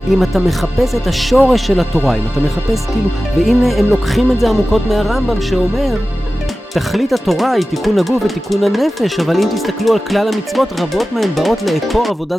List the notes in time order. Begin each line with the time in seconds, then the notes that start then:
Already playing: D1 C4 D4 F4 G4 A4 C5 F5
0.85 cross-stick
1.45 cross-stick
2.66 cross-stick
2.88 G1 C4 D4 F4 G4
3.25 D5
3.33 D5
3.70 C5
3.78 C5
3.93 G4
4.15 G4
4.46 D#1 A#3 D4 D#4 G4 A4, cross-stick
4.91 G4
5.06 cross-stick
5.36 G4
5.51 G4
5.81 shaker
5.96 A4
6.26 cross-stick, shaker
6.41 D5, shaker
6.49 D1, kick, snare, closed hi-hat
6.71 closed hi-hat
6.86 D5
6.94 D5, kick, cross-stick, snare
7.17 D1, closed hi-hat
7.31 C5, closed hi-hat
7.39 D2 C5, kick, snare, closed hi-hat
7.54 G4
7.62 A1, closed hi-hat
7.76 C4 D4 F4 A4, closed hi-hat
7.84 kick, cross-stick, snare, closed hi-hat
7.99 closed hi-hat
8.07 cross-stick, closed hi-hat
8.21 C4 D4 F4 A4
8.29 D1, kick, snare, closed hi-hat
8.44 closed hi-hat
8.52 closed hi-hat
8.66 A4, cross-stick
8.74 kick, cross-stick, snare
8.89 closed hi-hat
8.97 D1, cross-stick, closed hi-hat
9.12 G4, closed hi-hat
9.20 D2 G4, kick, snare, closed hi-hat
9.34 C4 D4 F4 G4 A4
9.42 A1 C4 D4 F4 A4, closed hi-hat
9.57 closed hi-hat
9.65 kick, cross-stick, snare
9.79 closed hi-hat
9.87 cross-stick, closed hi-hat
10.10 G1 D4, kick, snare, closed hi-hat
10.32 snare, closed hi-hat
10.47 D5
10.55 D5, kick, snare
10.77 G1, snare, closed hi-hat
10.92 C5, closed hi-hat
11.00 G2, kick, snare, closed hi-hat
11.23 D2, snare, closed hi-hat
11.37 C4 D4 F4 G4 D5, closed hi-hat
11.45 D5, kick, snare, closed hi-hat
11.60 closed hi-hat
11.68 snare, closed hi-hat
11.82 A#3 D4 D#4 G4 C5
11.90 D#1, kick, snare, closed hi-hat
12.05 snare, closed hi-hat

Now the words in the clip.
אם אתה מחפש את השורש של התורה, אם אתה מחפש כאילו, והנה הם לוקחים את זה עמוקות מהרמב"ם שאומר, תכלית התורה היא תיקון הגוף ותיקון הנפש, אבל אם תסתכלו על כלל המצוות, רבות מהן באות לעקור עבודה